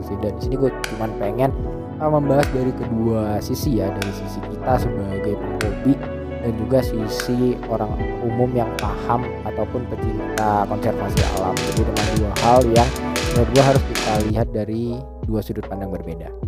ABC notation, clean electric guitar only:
X:1
M:4/4
L:1/16
Q:1/4=151
K:Bm
V:1 name="Clean electric guitar"
z16 | z16 | z16 | B2 z B2 z4 c2 z c2 z c |
z4 B2 z B2 z6 z | G2 z G2 z4 A2 z A2 z A | z4 G2 z A2 z6 z | B2 z B2 z4 c2 z c2 z c |
z4 B2 z B2 z6 z |]